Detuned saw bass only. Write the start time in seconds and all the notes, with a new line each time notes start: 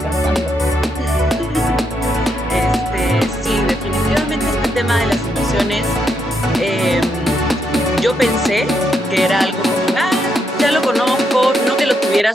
0.00 D2
0.24 D2
0.36 D2
0.60 D2
0.72 D2
0.95 D2
1.19 D2
1.31 A1
1.55 A1
1.67 A1
1.90 A1
2.14 A1
2.26 A1
2.50 A1
2.62 A1
2.86 A1
3.10 A2
3.21 F#1
3.45 F#1
3.57 F#1
3.81 F#1
4.05 F#1
4.17 F#1
4.41 F#1
4.52 F#1
4.76 F#2
5.00 F#1
5.12 A1
5.36 A1
5.48 A1
5.71 A1
5.95 A1
6.07 A1
6.43 A1
6.67 A2
6.91 A1
7.03 D2
7.26 D2
7.38 D2
7.62 D2
7.86 D2
7.98 D2
8.22 D2
8.33 D2
8.57 D2
8.81 D2
8.93 A1
9.17 A1
9.29 A1
9.52 A1
9.76 A1
9.88 A1
10.12 A1
10.24 A1
10.48 A1
10.71 F#1
10.83 F#1
11.07 F#1
11.19 F#1
11.31 F#1
11.55 F#1
11.67 F#1
11.79 F#1
12.02 F#1
12.14 F#1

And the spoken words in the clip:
cansando. Este, sí, definitivamente este tema de las emociones, em, yo pensé que era algo como, ah, ya lo conozco, no que lo tuviera